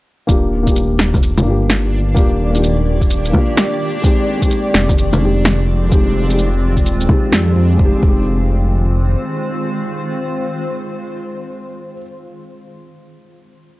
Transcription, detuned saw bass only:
0.29 D#1
1.46 G1
2.16 D#1
4.74 F1
5.92 F1
6.85 D#1
7.32 F2
7.56 F2
7.79 F1
8.03 F1

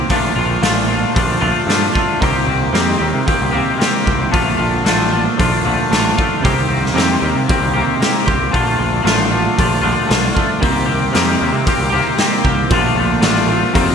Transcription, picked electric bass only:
0.10 A#1
0.36 A#1
0.62 A1
1.16 A#1
1.41 A#1
1.67 G2
2.22 C2
2.47 C2
2.73 F2
3.00 D#2
3.13 C3
3.41 C2
4.07 C2
4.33 A#1
4.60 A#1
4.85 A1
5.40 A#1
5.66 A#1
5.91 A1
6.44 C2
6.69 C2
6.94 F2
7.22 D#2
7.35 C3
7.60 C2
8.27 C2
8.54 A#1
8.79 A#1
9.05 A1
9.59 A#1
9.83 A#1
10.10 B1
10.63 C2
10.87 C2
11.15 F2
11.41 D#2
11.53 C3
11.78 C2
12.45 C2
12.71 A#1
12.95 A#1
13.20 A1
13.75 F1

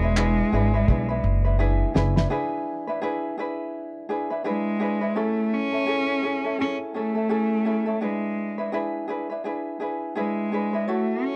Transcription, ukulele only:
0.02 D4 E4 B4
0.16 D4 E4 G#4 B4
0.52 D4 E4 G#4 B4
0.74 D4 E4 B4
0.88 D4 E4 G#4 B4
1.09 D4 E4 B4
1.45 D4 E4 B4
1.59 D4 E4 G#4 B4
1.94 D4 E4 G#4 B4
2.16 D4 E4 B4
2.30 D4 E4 G#4 B4
2.87 D4 E4 B4
3.02 D4 E4 G#4 B4
3.38 D4 E4 G#4 B4
4.09 D4 E4 G#4 B4
4.30 D4 E4 B4
4.44 D4 E4 G#4 B4
4.79 D4 E4 G#4 B4
5.01 D4 E4 B4
5.15 C#4 E4 G#4 A4
5.72 C#4 E4 A4
5.86 C#4 E4 G#4 A4
6.22 C#4 E4 G#4 A4
6.44 C#4 E4 A4
6.58 C#4 E4 G#4 A4
6.94 C#4 E4 G#4 A4
7.15 C#4 E4 A4
7.29 C#4 E4 G#4 A4
7.65 C#4 E4 G#4 A4
7.86 C#4 E4 A4
8.01 D4 E4 G#4 B4
8.58 D4 E4 B4
8.72 D4 E4 G#4 B4
9.08 D4 E4 G#4 B4
9.30 D4 E4 B4
9.44 D4 E4 G#4 B4
9.80 D4 E4 G#4 B4
10.15 D4 E4 G#4 B4
10.52 D4 E4 G#4 B4
10.73 D4 E4 B4
10.88 E4 F#4 A4 C#5

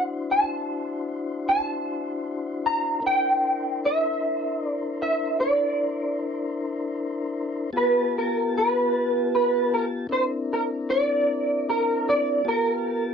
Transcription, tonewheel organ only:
Already playing: D4 E4 F#4 C5
3.01 D4 E4 A#4 C5
7.73 B3 F4 G4 A5
10.09 C4 D4 E4 A#4
12.45 B3 F4 G4 A5

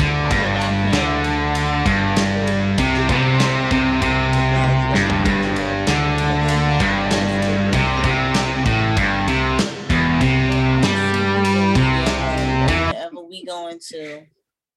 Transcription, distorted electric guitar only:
0.00 D3
0.31 G2
0.93 D3
1.85 G2
2.78 C3
3.10 C3
3.72 C3
4.02 C3
4.93 G2
5.25 G2
5.87 D3
6.80 G2
7.73 C3
8.04 C3
8.66 A2
8.97 G2
9.28 C3
9.59 muted distorted electric guitar stroke
9.89 E2
10.21 C3
10.83 G3
11.76 C3
12.68 E3

